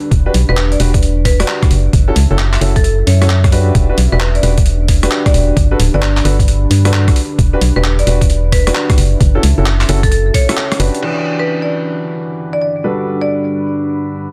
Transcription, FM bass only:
0.11 E1
0.34 B1
0.49 E1
0.80 E1
1.71 F#1
1.93 F#1
2.16 C#2
2.31 F#1
2.61 F#1
3.07 F#2
3.75 E1
3.98 B1
4.12 E1
4.43 E1
5.34 E1
5.57 G1
5.79 D1
5.94 G1
6.25 G1
6.70 G2
7.39 E1
7.61 B1
7.76 E1
8.07 E1
8.98 F#1
9.21 F#1
9.43 C#2
9.58 F#1
9.89 F#1
10.80 F#1

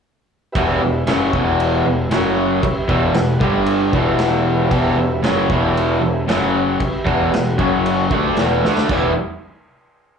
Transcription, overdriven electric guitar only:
0.56 E2 B2 E3
0.82 E2 B2
1.08 F#2 C#3 F#3
1.34 E2 B2 E3
1.86 E2 B2
2.11 F#2 C#3 F#3
2.63 muted overdriven electric guitar stroke
2.88 E2 B2 E3
3.15 E2 B2
3.39 G2 D3 G3
3.93 E2 B2 E3
4.71 E2 B2 E3
4.98 E2 B2
5.22 F#2 C#3 F#3
5.50 E2 B2 E3
6.01 E2 B2
6.28 F#2 C#3 F#3
6.82 muted overdriven electric guitar stroke
7.05 E2 B2 E3
7.31 E2 B2
7.58 F#2 C#3 F#3
8.11 D3 A3 D4
8.38 E2 B2 E3
8.65 D3 A3 D4
8.91 E3 G3 B3 E4

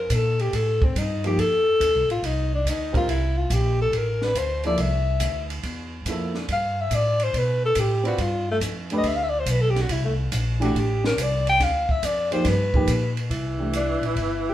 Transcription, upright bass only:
0.10 A#2
0.53 A2
0.95 G2
1.38 F2
1.80 D#2
1.94 C2
2.08 A1
2.22 C2
2.65 D2
3.08 C2
3.50 A#1
3.92 A1
4.35 D2
4.77 C2
5.20 D2
5.63 E2
6.05 F2
6.48 G2
6.90 A2
7.34 B2
7.76 A2
8.18 G2
8.60 F2
9.04 D2
9.46 B1
9.89 C2
10.32 A#1
10.75 A1
11.17 C2
11.60 D2
12.02 F2
12.45 G2
12.87 A#2
13.30 C2
14.01 A#1
14.15 G1

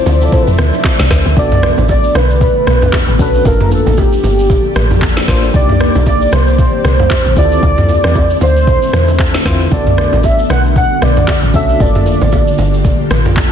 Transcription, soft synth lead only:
Already playing: C5
0.25 D5
0.33 C5
0.43 B4
0.52 C5
1.38 D5
1.90 D5
2.17 B4
2.43 B4
3.21 B4
3.47 A#4
3.73 A4
3.99 G4
5.55 D5
6.08 D5
6.34 C5
6.60 C5
7.38 D5
8.43 C5
9.73 D5
10.25 E5
10.51 F#5
10.77 F#5
11.03 D5
11.55 E5
11.81 D5

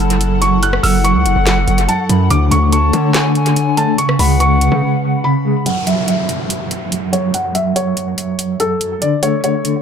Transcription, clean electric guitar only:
Already playing: F#2 F#3
0.21 F#2
0.42 F#3
0.63 F#2
0.84 F#3
1.05 F#2
1.26 F#2
1.46 F#2
1.89 F#2
2.10 F#3
2.31 D3
2.52 A3
2.72 D3
2.93 D3
3.14 D3
3.56 D3
3.77 A3
3.98 C#3
4.19 G#3
4.40 C#3
4.61 C#3
4.82 C#3
5.24 C#3
5.45 G#3
5.66 F#2
5.87 F#3
6.08 F#2
6.29 F#2
6.50 F#2
6.92 F#2
7.13 F#3
7.34 F#2
7.55 F#3
7.97 F#2
8.18 F#2
8.60 F#2
8.81 F#3
9.02 D3
9.23 A3
9.44 D3
9.65 D3

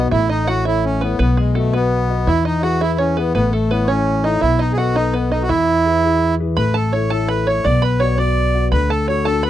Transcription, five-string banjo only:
Already playing: D#5
0.11 E5
0.29 D#5
0.47 F#5
0.65 E5
1.01 B4
1.19 B4
1.37 G#4
1.55 A4
1.73 B4
2.27 E5
2.45 D#5
2.63 F#5
2.81 E5
2.98 C#5
3.17 B4
3.35 B4
3.53 A4
3.71 B4
3.88 C#5
4.24 D#5
4.41 E5
4.59 D#5
4.78 F#5
4.96 D#5
5.13 B4
5.32 D#5
5.49 E5
6.57 B5
6.74 A5
6.93 C#5
7.10 A5
7.28 B5
7.47 C#5
7.64 D5
7.82 B5
8.00 C#5
8.18 D5
8.72 B5
8.90 A5
9.08 C#5
9.25 A5
9.43 B5

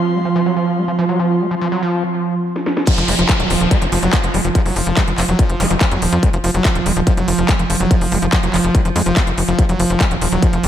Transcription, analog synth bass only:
2.98 F1
3.08 F1
3.19 F1
3.40 D#1
3.50 D#1
3.61 D#1
3.82 F1
3.92 F1
4.03 F1
4.24 F1
4.34 F1
4.45 F1
4.66 F1
4.76 F1
4.87 F1
5.08 F1
5.18 F1
5.29 F1
5.50 F1
5.60 F1
5.70 F1
5.91 F2
6.02 D#1
6.12 F2
6.33 F1
6.44 F1
6.54 F1
6.75 D#1
6.86 D#1
6.96 D#1
7.17 F1
7.28 F1
7.38 F1
7.59 F1
7.70 F1
7.80 F1
8.01 F1
8.12 F1
8.22 F1
8.43 F1
8.54 F1
8.64 F1
8.85 F1
8.96 F2
9.06 F1
9.27 F1
9.38 F1
9.48 F1
9.69 F1
9.80 F1
9.90 F1
10.11 D#1
10.21 D#1
10.32 D#1
10.53 F1
10.63 F1

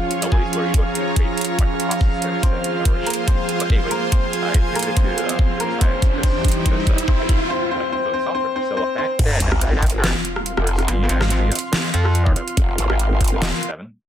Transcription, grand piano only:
Already playing: F4 F5
0.32 G#4 G#5
2.43 C4 C5
3.06 A#3 A#4
3.28 C4 C5
3.91 A#3 A#4
4.12 C4 C5
4.76 A#3 A#4
4.97 C4 C5
5.60 A#3 A#4
5.81 C4 C5
6.23 C4 C5
6.66 C4 C5
7.08 C4 C5
7.50 C4 C5
7.71 C4 C5
7.92 C4 C5
8.13 C4 C5
8.35 C4 C5
8.56 C4 C5
8.77 C4 C5
8.98 C4 C5

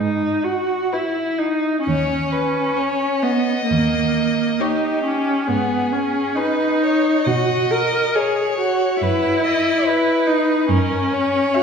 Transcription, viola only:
Already playing: D#4
0.44 F#4
0.93 E4
1.38 D#4
1.85 C#4
3.23 B3
3.69 A#3
4.60 D#4
5.04 C#4
5.47 B3
5.93 C#4
6.36 D#4
7.27 F#4
7.71 A#4
8.15 G#4
8.59 F#4
9.02 E4
10.27 D#4
10.70 C#4
11.55 F#4

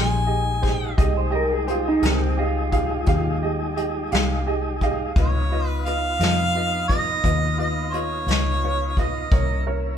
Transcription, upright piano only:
Already playing: G4 G#4 D#5
0.27 G4 G#4 D#5
0.62 G4 G#4 C5
0.97 G4 G#4 D#5
1.31 G4 G#4 D#5
1.67 G4 G#4 C5
2.02 G4 G#4 A#4
2.37 G4 G#4 D#5
2.71 G4 G#4 F5
3.07 G4 G#4 F5
3.42 G4 G#4 D#5
3.76 G4 G#4 D#5
4.11 G4 G#4 F5
4.46 G4 G#4 D#5 G#5
4.82 G4 G#4 D#5 F5
5.17 F4 B4 D#5
5.52 F4 B4 D#5
5.87 F4 B4 D#5
6.20 F4 B4 D#5
6.55 F4 B4 D#5
6.90 F4 B4 D#5
7.24 F4 B4 D#5
7.58 F4 B4 D#5
7.94 F4 B4 D#5
8.27 F4 B4 D#5
8.63 F4 B4 C#5
8.99 F4 B4 D#5
9.31 E4 A#4 C#5
9.66 E4 A#4 C#5

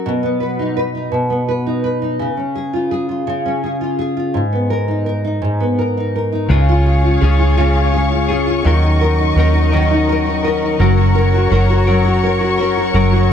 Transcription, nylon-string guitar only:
Already playing: F#3 C#4 F#4 A#4
0.06 B2
0.23 B3
0.40 B4
0.59 D#4
0.77 B4
0.95 D#4
1.12 B2
1.30 B3
1.49 B4
1.67 D#4
1.84 B4
2.02 D#4
2.19 C#3
2.37 C#4
2.55 G#4
2.73 F4
2.91 G#4
3.09 F4
3.27 C#3
3.46 C#4
3.63 G#4
3.81 F4
3.99 G#4
4.17 F4
4.34 G#2
4.52 B3
4.70 A#4
4.88 D#4
5.06 A#4
5.24 D#4
5.42 G#2
5.60 B3
5.79 A#4
5.97 D#4
6.16 A#4
6.32 D#4
6.51 C#3
6.69 F4
6.86 G#4
7.04 F4
7.21 G#4
7.39 F4
7.58 C#3
7.75 F4
7.93 G#4
8.12 F4
8.30 G#4
8.47 F4
8.65 D#3
8.83 D#4
9.01 A#4
9.19 D#4
9.37 A#4
9.55 D#4
9.73 D#3
9.90 D#4
10.09 A#4
10.27 D#4
10.44 A#4
10.62 D#4
10.80 F#3
10.97 F#4
11.15 A#4
11.34 F#4
11.52 A#4
11.70 F#4
11.88 F#3
12.05 F#4
12.24 A#4
12.41 F#4
12.59 A#4
12.77 F#4
12.94 F#3
13.13 F#4

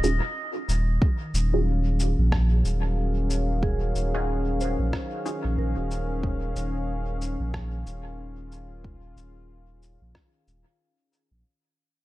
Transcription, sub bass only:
0.03 D#1
0.69 D#1
1.34 D#1
2.19 A#1
2.65 D#1
3.95 D#1
4.79 A#1
5.45 A#1
5.58 A#1
5.77 D#1
6.56 D#1
7.40 A#1
7.86 D#1
9.17 D#1
10.01 A#1
10.48 D#1
11.31 A#1

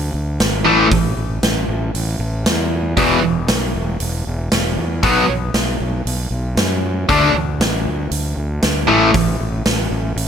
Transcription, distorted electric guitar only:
0.65 A2 E3 A3
2.97 E2 B2 E3
5.03 B2 F#3 B3
7.09 D3 A3 D4
8.87 A2 E3 A3

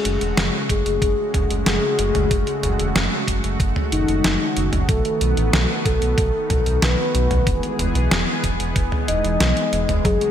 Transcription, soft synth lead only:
Already playing: G#4
0.70 G#4
1.67 G#4
3.92 D#4
4.89 A4
5.85 A4
6.82 B4
9.08 D#5
10.05 G#4

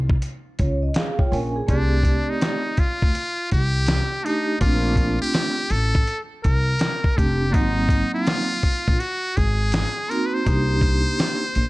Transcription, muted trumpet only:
1.69 D4
2.29 D#4
2.79 F4
3.52 G4
4.25 D#4
4.61 F4
5.22 G4
5.71 A4
6.44 A#4
7.17 G4
7.51 D4 D#4
8.14 F4
9.00 F#4
9.37 G#4
10.10 A#4
10.26 B4
10.34 C5

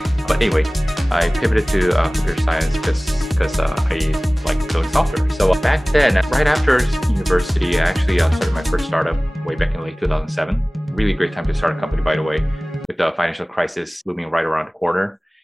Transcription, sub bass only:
0.28 D#1
0.75 D#1
1.21 D#1
1.68 D#1
2.14 D#1
2.61 D#1
3.07 D#1
3.54 D#1
4.00 D#1
4.47 D#1
4.93 D#1
5.40 D#1
5.86 D#1
6.33 D#1
6.79 D#1
7.26 D#1
7.73 D#1
8.19 D#2
8.66 D#1
9.12 D#1
9.58 D#1
10.05 D#1
10.51 D#1
10.98 D#1
11.44 D#1
11.91 D#1
12.38 D#1

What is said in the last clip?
but anyway, I pivoted to uh, computer science just because uh, I like building software. So uh, back then, right after university, I actually uh, started my first startup way back in late 2007. Really great time to start a company, by the way, with the financial crisis looming right around the corner.